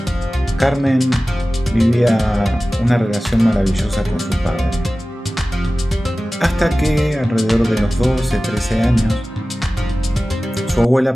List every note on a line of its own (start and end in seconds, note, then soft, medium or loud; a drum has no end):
0.07 0.28 F1 loud
0.07 0.32 F3 loud
0.07 8.53 F3 medium
0.07 10.85 C4 medium
0.07 8.53 G4 medium
0.07 kick loud
0.07 closed hi-hat medium
0.07 mid tom medium
0.07 shaker medium
0.21 shaker soft
0.33 0.45 C2 medium
0.33 0.47 F4 medium
0.33 closed hi-hat soft
0.48 0.57 D#1 medium
0.48 closed hi-hat soft
0.48 mid tom medium
0.48 shaker medium
0.60 0.68 C4 medium
0.60 kick loud
0.60 closed hi-hat medium
0.60 shaker medium
0.75 shaker soft
0.87 mid tom medium
1.01 closed hi-hat medium
1.01 shaker medium
1.13 1.75 F1 medium
1.13 kick loud
1.13 clap medium
1.13 closed hi-hat medium
1.13 shaker medium
1.27 1.39 F3 medium
1.27 mid tom medium
1.27 shaker soft
1.40 closed hi-hat soft
1.54 closed hi-hat soft
1.54 shaker medium
1.66 1.80 G3 medium
1.66 kick loud
1.66 closed hi-hat medium
1.66 mid tom medium
1.66 shaker medium
1.80 1.87 C4 medium
1.80 closed hi-hat medium
1.80 udu loud
1.80 shaker soft
1.93 2.06 G#3 medium
2.07 2.18 G3 medium
2.07 closed hi-hat soft
2.07 mid tom medium
2.07 shaker medium
2.19 2.40 F1 loud
2.19 2.45 F3 loud
2.19 kick loud
2.19 closed hi-hat medium
2.19 shaker medium
2.34 shaker soft
2.46 2.57 C2 medium
2.46 2.59 F4 medium
2.46 closed hi-hat soft
2.46 mid tom medium
2.60 2.70 D#1 medium
2.60 closed hi-hat soft
2.60 shaker medium
2.72 2.81 C4 medium
2.72 kick loud
2.72 closed hi-hat medium
2.72 shaker medium
2.87 mid tom medium
2.87 shaker soft
3.13 closed hi-hat soft
3.13 shaker medium
3.26 3.37 F1 loud
3.26 kick loud
3.26 clap medium
3.26 closed hi-hat medium
3.26 mid tom medium
3.26 shaker medium
3.40 3.52 F3 medium
3.40 shaker soft
3.52 4.14 F1 medium
3.52 closed hi-hat soft
3.66 closed hi-hat soft
3.66 mid tom medium
3.66 shaker medium
3.79 3.92 G3 medium
3.79 kick loud
3.79 closed hi-hat medium
3.79 shaker medium
3.93 4.00 C4 medium
3.93 closed hi-hat medium
3.93 udu medium
3.93 shaker soft
4.05 4.19 G#3 medium
4.05 mid tom medium
4.19 4.31 G3 medium
4.19 closed hi-hat soft
4.19 shaker medium
4.32 4.53 F1 medium
4.32 4.57 F3 loud
4.32 kick loud
4.32 closed hi-hat medium
4.32 shaker medium
4.46 mid tom medium
4.46 shaker soft
4.59 4.69 C2 medium
4.59 4.72 F4 medium
4.59 closed hi-hat soft
4.72 4.82 D#1 medium
4.72 closed hi-hat soft
4.72 shaker medium
4.85 4.93 C4 medium
4.85 kick loud
4.85 closed hi-hat medium
4.85 mid tom medium
4.85 shaker medium
4.99 shaker soft
5.26 closed hi-hat soft
5.26 mid tom medium
5.26 shaker medium
5.38 6.00 F1 medium
5.38 kick loud
5.38 clap medium
5.38 closed hi-hat medium
5.38 shaker medium
5.52 5.64 F3 medium
5.52 shaker soft
5.65 closed hi-hat soft
5.65 mid tom medium
5.79 closed hi-hat soft
5.79 shaker medium
5.91 6.05 G3 medium
5.91 kick loud
5.91 closed hi-hat medium
5.91 shaker medium
6.05 6.12 C4 medium
6.05 closed hi-hat medium
6.05 mid tom medium
6.05 udu medium
6.05 shaker soft
6.18 6.31 G#3 medium
6.32 6.43 G3 medium
6.32 closed hi-hat soft
6.32 shaker medium
6.44 6.65 F1 loud
6.44 6.70 F3 loud
6.44 kick loud
6.44 closed hi-hat medium
6.44 mid tom medium
6.44 shaker medium
6.59 shaker soft
6.71 6.82 C2 medium
6.71 6.84 F4 medium
6.71 closed hi-hat soft
6.85 6.95 D#1 medium
6.85 closed hi-hat soft
6.85 mid tom medium
6.85 shaker medium
6.97 7.06 C4 medium
6.97 kick loud
6.97 closed hi-hat medium
6.97 shaker medium
7.12 shaker soft
7.24 mid tom medium
7.38 closed hi-hat soft
7.38 shaker medium
7.50 7.61 F1 loud
7.50 kick loud
7.50 clap medium
7.50 closed hi-hat medium
7.50 shaker medium
7.64 7.77 F3 medium
7.64 mid tom medium
7.64 shaker soft
7.77 8.39 F1 medium
7.77 7.90 G#3 loud
7.77 closed hi-hat soft
7.91 closed hi-hat soft
7.91 shaker medium
8.03 8.16 F3 medium
8.03 kick loud
8.03 closed hi-hat medium
8.03 mid tom medium
8.03 shaker medium
8.17 8.25 C3 medium
8.17 closed hi-hat medium
8.17 udu medium
8.17 shaker soft
8.30 8.44 F4 medium
8.44 8.56 F3 loud
8.44 closed hi-hat soft
8.44 mid tom medium
8.44 shaker medium
8.57 8.77 F1 loud
8.57 10.85 C3 medium
8.57 8.82 F3 loud
8.57 10.85 G3 medium
8.57 10.85 D#4 medium
8.57 10.85 C5 medium
8.57 kick loud
8.57 closed hi-hat medium
8.57 mid tom medium
8.57 shaker medium
8.71 shaker soft
8.83 8.94 C2 medium
8.83 8.97 F4 medium
8.83 closed hi-hat soft
8.97 9.07 D#1 medium
8.97 closed hi-hat soft
8.97 mid tom medium
8.97 shaker medium
9.10 9.18 C4 medium
9.10 kick loud
9.10 closed hi-hat medium
9.10 shaker medium
9.24 shaker soft
9.36 mid tom medium
9.50 closed hi-hat soft
9.50 shaker medium
9.63 10.25 F1 medium
9.63 kick loud
9.63 clap medium
9.63 closed hi-hat medium
9.63 shaker medium
9.77 9.89 F3 medium
9.77 mid tom medium
9.77 shaker soft
9.89 closed hi-hat soft
10.03 closed hi-hat soft
10.03 shaker medium
10.16 10.30 G3 medium
10.16 kick loud
10.16 closed hi-hat medium
10.16 mid tom medium
10.16 shaker medium
10.30 10.37 C4 medium
10.30 closed hi-hat medium
10.30 udu loud
10.30 shaker soft
10.43 10.56 G3 medium
10.57 10.68 G3 medium
10.57 closed hi-hat soft
10.57 mid tom medium
10.57 shaker medium
10.69 10.85 F1 loud
10.69 10.85 F3 loud
10.69 kick loud
10.69 closed hi-hat medium
10.69 shaker medium